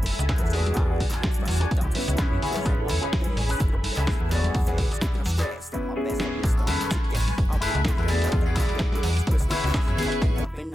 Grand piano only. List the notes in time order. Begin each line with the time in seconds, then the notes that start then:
0.29 A3 B3 E4 G#4
0.53 B3 D4 F#4 G#4
0.77 B3 D4 F#4 G#4
0.90 B3 D4 F#4 G#4
1.94 B3 C#4 E4 B4
2.18 B3 C#4 E4 G#4
2.42 B3 C#4 E4 G#4
2.66 B3 C#4 E4 G#4
2.79 B3 C#4 E4 A4
4.07 A3 B3 E4 G#4
4.31 B3 D4 F#4 G#4
4.54 B3 D4 F#4 G#4
4.67 B3 D4 F#4 G#4
5.72 B3 C#4 E4 B4
5.96 B3 C#4 E4 G#4
6.19 B3 C#4 E4 G#4
6.43 B3 C#4 E4 G#4
6.56 B3 C#4 E4 A4
7.85 A3 B3 E4 G#4
8.09 B3 D4 F#4 G#4
8.32 B3 D4 F#4 G#4
8.46 B3 D4 F#4 G#4
9.51 B3 C#4 E4 B4
9.74 B3 C#4 E4 G#4
9.98 B3 C#4 E4 G#4
10.21 B3 C#4 E4 G#4
10.35 B3 C#4 E4 A4